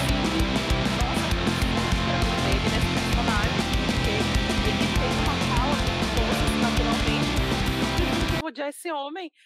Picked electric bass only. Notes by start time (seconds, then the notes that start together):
0.09 C2
0.24 C2
0.39 C2
0.70 C2
0.84 C2
1.00 C2
1.14 E2
1.31 F1
1.46 F1
1.62 F1
1.92 F1
2.07 F1
2.22 F1
2.38 F1
2.52 F1
2.68 F1
2.82 F1
2.98 F1
3.13 F1
3.28 F2
3.43 D#2
3.57 E1
3.74 E1
3.89 E1
4.05 E1
4.34 E1
4.65 E1
4.80 E1
4.96 F1
5.12 F1
5.27 F1
5.42 F1
5.57 F1
5.72 F2
5.87 F1
6.04 C2
6.18 D2
6.33 D2
6.47 D2
6.77 D2
7.07 D2
7.25 B1
7.37 C2
7.53 C2
7.67 C2
7.83 C2
7.98 G2
8.29 G1